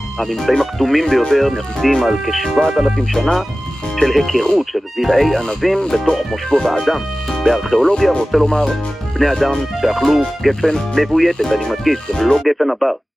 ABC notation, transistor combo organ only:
X:1
M:4/4
L:1/8
Q:1/4=174
K:Cm
V:1 name="Transistor combo organ"
z2 [EGc] z3 [EGc] z | z2 [EGc] z3 [EGc] z | z2 [EAc] z3 [EAc] z | [FAc] z4 [FGB] [FGB] z |
z2 [EGc] z3 [EGc] z | z2 [EGc] z3 [EGc] z | z2 [EAc] z3 [EAc] z | z2 [FAc] z3 [FAd] z |
z2 [EGc] z3 [EGc] z |]